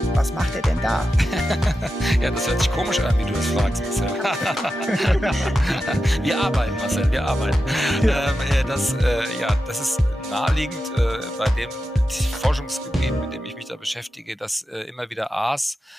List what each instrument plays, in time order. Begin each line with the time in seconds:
Already playing: analog synth pad D5 G5
0.02 fingered electric bass A#1, analog synth pad A#3 D4 F4 G4, closed hi-hat, shaker, maracas
0.15 muted clean electric guitar stroke, kick, closed hi-hat, ride, maracas, shaker
0.39 fingered electric bass A#1, clean electric guitar D#4 G4 A#4 D5, kick, open hi-hat, maracas, shaker
0.52 closed hi-hat, maracas, shaker
0.64 kick, clap, closed hi-hat, ride, maracas, shaker
0.76 fingered electric bass A#1, analog synth pad A#3 D4 F4 G4, clean electric guitar D#4 G4 A#4 D5, closed hi-hat
0.89 fingered electric bass A#1, open hi-hat, maracas, shaker
1.01 fingered electric bass A#1, closed hi-hat, shaker, maracas
1.13 fingered electric bass D#2, analog synth pad A#3 D4 F4 G4, kick, closed hi-hat, ride, shaker, maracas
1.26 muted clean electric guitar stroke
1.38 fingered electric bass D#2, clean electric guitar D#4 G4 A#4 F5, open hi-hat, maracas, shaker
1.50 closed hi-hat, maracas, shaker
1.62 muted clean electric guitar stroke, kick, clap, closed hi-hat, ride, maracas, shaker
1.75 fingered electric bass A#1
1.87 analog synth pad A#3 D4 F4 G4, open hi-hat, maracas, shaker
2.00 fingered electric bass A#1, analog synth pad A#3 D4 F4 G4, closed hi-hat, maracas, shaker
2.11 muted clean electric guitar stroke, kick, closed hi-hat, ride, maracas, shaker
2.24 fingered electric bass A#1, analog synth pad A#3 F4 C5 D5
2.36 clean electric guitar D#4 G4 A#4 D5, open hi-hat, maracas, shaker
2.49 fingered electric bass A#1, closed hi-hat, maracas, shaker
2.61 kick, clap, closed hi-hat, ride, maracas, shaker
2.73 fingered electric bass A#1, clean electric guitar D#4 G4 A#4 D5
2.85 open hi-hat, maracas, shaker
2.98 fingered electric bass A#1, closed hi-hat, maracas, shaker
3.09 analog synth pad A#3 F4 G4 D5, kick, closed hi-hat, ride, maracas, shaker
3.22 fingered electric bass G2, muted clean electric guitar stroke, closed hi-hat
3.34 fingered electric bass D#2, clean electric guitar D#4 G4 A#4 D5, open hi-hat, maracas, shaker
3.47 closed hi-hat, maracas, shaker
3.59 muted clean electric guitar stroke, kick, clap, closed hi-hat, ride, maracas, shaker
3.71 fingered electric bass A#1, closed hi-hat
3.84 analog synth pad A#3 D4 F4 G4, muted fingered electric bass stroke, open hi-hat, shaker, maracas
3.96 fingered electric bass A#1, analog synth pad A#3 D4 F4 G4, closed hi-hat, maracas, shaker
4.08 closed hi-hat, ride, maracas, shaker
4.21 closed hi-hat
4.33 clean electric guitar D#4 G4 A#4 D5, open hi-hat, maracas, shaker
4.46 closed hi-hat, maracas, shaker
4.57 clap, closed hi-hat, ride, maracas, shaker
4.70 analog synth pad A#3 D4 F4 G4, clean electric guitar D#4 G4 A#4 D5, closed hi-hat
4.82 open hi-hat, shaker, maracas
4.95 closed hi-hat, maracas, shaker
5.06 fingered electric bass C2, analog synth pad A#3 C4 D4 D#4 G4 A#4 D5, kick, closed hi-hat, shaker, maracas
5.31 fingered electric bass C2, open hi-hat, maracas, shaker
5.44 closed hi-hat, maracas, shaker
5.56 kick, clap, closed hi-hat, maracas, shaker
5.69 fingered electric bass C3, muted clean electric guitar stroke
5.80 analog synth pad A#3 D4 D#4 G4, clean electric guitar D#4 A#4 D5, muted fingered electric bass stroke, open hi-hat, shaker, maracas
5.93 fingered electric bass G2, analog synth pad A#3 D4 D#4 G4, closed hi-hat, shaker, maracas
6.05 muted clean electric guitar stroke, muted fingered electric bass stroke, kick, closed hi-hat, maracas, shaker
6.17 fingered electric bass G2, analog synth pad A#3 D#4 A#4 D5, muted clean electric guitar stroke
6.29 clean electric guitar D#4 A#4 D5, open hi-hat, maracas, shaker
6.42 fingered electric bass C3, closed hi-hat, maracas, shaker
6.54 kick, clap, closed hi-hat, maracas, shaker
6.67 fingered electric bass G2, clean electric guitar D#4 A#4 D5
6.78 muted fingered electric bass stroke, open hi-hat, maracas, shaker
6.91 fingered electric bass G2, closed hi-hat, maracas, shaker
7.02 analog synth pad A#3 D#4 G4 D5, kick, closed hi-hat, maracas, shaker
7.15 fingered electric bass D#2, closed hi-hat
7.27 fingered electric bass C2, open hi-hat, maracas, shaker
7.41 closed hi-hat, maracas, shaker
7.53 kick, clap, closed hi-hat, maracas, shaker
7.65 fingered electric bass C3, muted clean electric guitar stroke
7.77 analog synth pad A#3 D4 D#4 G4, clean electric guitar D#4 A#4 D5, muted fingered electric bass stroke, open hi-hat, maracas, shaker
7.89 fingered electric bass G2, analog synth pad A#3 D4 D#4 G4, closed hi-hat, maracas, shaker
8.01 muted clean electric guitar stroke, kick, closed hi-hat, maracas, shaker
8.14 muted clean electric guitar stroke, closed hi-hat
8.26 fingered electric bass A#1, clean electric guitar D#4 A#4 D5, kick, open hi-hat, shaker, maracas
8.39 clap, closed hi-hat, shaker, maracas
8.51 kick, clap, closed hi-hat, maracas, shaker
8.63 fingered electric bass C3, analog synth pad A#3 D4 D#4 G4, clean electric guitar D#4 A#4 D5
8.75 fingered electric bass G2, open hi-hat, maracas, shaker
8.88 fingered electric bass C3, closed hi-hat, maracas, shaker
9.00 kick, closed hi-hat, maracas, shaker
9.25 open hi-hat, maracas, shaker
9.37 closed hi-hat, maracas, shaker
9.50 kick, clap, closed hi-hat, maracas, shaker
9.74 open hi-hat, maracas, shaker
9.86 closed hi-hat, maracas, shaker
9.99 kick, closed hi-hat, maracas, shaker
10.24 open hi-hat, maracas, shaker
10.36 closed hi-hat, shaker, maracas
10.47 kick, clap, closed hi-hat, maracas, shaker
10.71 open hi-hat, maracas, shaker
10.85 closed hi-hat, maracas, shaker
10.97 kick, closed hi-hat, maracas, shaker
11.10 closed hi-hat
11.22 open hi-hat, maracas, shaker
11.34 closed hi-hat, maracas, shaker
11.46 kick, clap, closed hi-hat, maracas, shaker
11.71 open hi-hat, maracas, shaker
11.83 closed hi-hat, shaker, maracas
11.96 kick, closed hi-hat, maracas, shaker
12.08 closed hi-hat
12.20 kick, open hi-hat, maracas, shaker
12.33 clap, closed hi-hat, maracas, shaker
12.44 kick, clap, closed hi-hat, maracas, shaker
12.69 open hi-hat, maracas, shaker
12.81 closed hi-hat, maracas, shaker
12.92 fingered electric bass C2, analog synth pad A#3 C4 D4 D#4 G4 A#4 D5 D#5, snare, floor tom, open hi-hat